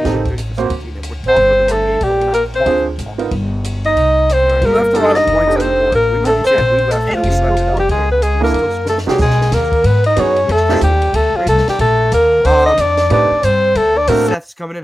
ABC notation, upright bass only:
X:1
M:4/4
L:1/8
Q:"Swing" 1/4=184
K:Bb
V:1 name="Upright bass" clef=bass
A,,,4 D,,3 A,,, | G,,,4 B,,,4 | D,,2 _A,,,2 G,,,4 | C,,4 G,,,4 |
F,,,4 A,,,3 z | B,,,3 z F,,,4 | _D,,4 _G,,3 C,, | =B,,,2 ^D,,2 ^G,,2 ^F,,2 |
F,,2 E,,2 D,, z C,, z | B,,,2 E,,2 D,,2 F,,2 | A,, z G,,2 D,,2 A,,2 |]